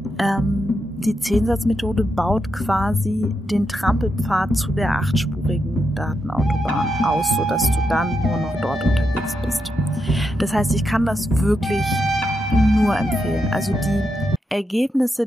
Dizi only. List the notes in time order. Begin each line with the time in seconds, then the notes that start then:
6.39 G5
6.46 G#5
6.54 G5
6.61 G#5
6.67 G5
6.75 G#5
6.83 G5
7.00 G#5
7.61 G5
7.88 G#5
7.92 G5
8.19 G5
8.24 D#5
8.54 D5
11.62 G5
12.54 G5
13.14 D#5
13.74 D5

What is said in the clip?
ähm, die Zehnsatzmethode baut quasi den Trampelpfad zu der achtspurigen Datenautobahn aus, so dass du dann nur noch dort unterwegs bist. Das heißt, ich kann das wirklich nur empfehlen. Also die Ergebnisse,